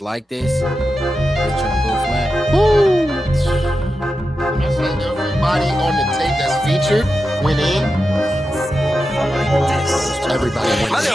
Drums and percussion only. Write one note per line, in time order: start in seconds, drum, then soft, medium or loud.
0.42 darbuka dum medium
0.81 darbuka tek medium
0.91 darbuka tek soft
1.02 darbuka tek medium
1.10 darbuka tek soft
1.17 darbuka dum medium
1.36 darbuka tek medium
1.46 darbuka tek soft
1.54 darbuka tek medium
1.63 darbuka tek soft
1.71 darbuka tek medium
1.92 darbuka tek medium
2.02 darbuka tek soft
2.10 darbuka tek medium
2.10 darbuka dum medium
2.30 darbuka tek medium
2.39 darbuka tek soft
2.47 darbuka dum medium
2.69 darbuka tek medium
2.86 darbuka tek medium
2.99 darbuka tek soft
3.09 darbuka tek medium
3.19 darbuka tek soft
3.27 darbuka dum medium
3.47 darbuka tek medium
3.56 darbuka tek soft
3.65 darbuka tek medium
3.72 darbuka tek soft
3.82 darbuka tek medium
4.02 darbuka tek medium
4.11 darbuka tek soft
4.20 darbuka tek medium
4.20 darbuka dum soft
4.40 darbuka tek medium
4.50 darbuka tek soft
4.58 darbuka dum medium
4.80 darbuka tek medium
4.97 darbuka tek medium
5.16 darbuka tek medium
5.33 darbuka dum medium
5.53 darbuka tek medium
5.62 darbuka tek soft
5.70 darbuka tek medium
5.78 darbuka tek soft
5.87 darbuka tek medium
6.08 darbuka tek medium
6.17 darbuka tek soft
6.25 darbuka tek medium
6.25 darbuka dum medium
6.46 darbuka tek medium
6.56 darbuka tek soft
6.64 darbuka dum medium
6.76 darbuka tek soft
6.86 darbuka tek medium
6.95 darbuka tek soft
7.03 darbuka tek medium
7.14 darbuka tek soft
7.25 darbuka tek medium
7.33 darbuka tek soft
7.42 darbuka dum medium
7.52 darbuka tek soft
7.62 darbuka tek medium
7.72 darbuka tek soft
7.78 darbuka tek medium
7.87 darbuka tek soft
7.95 darbuka tek medium
8.16 darbuka tek medium
8.25 darbuka tek soft
8.32 darbuka tek soft
8.32 darbuka dum soft
8.43 darbuka tek soft
8.54 darbuka tek medium
8.64 darbuka tek soft
8.71 darbuka dum medium
8.93 darbuka tek medium
9.09 darbuka tek medium
9.30 darbuka tek medium
9.47 darbuka dum medium
9.67 darbuka tek medium
9.76 darbuka tek soft
9.85 darbuka tek medium
9.94 darbuka tek soft
10.03 darbuka tek medium
10.23 darbuka tek medium
10.42 darbuka tek soft
10.42 darbuka dum soft
10.61 darbuka tek medium
10.71 darbuka tek soft
10.80 darbuka dum medium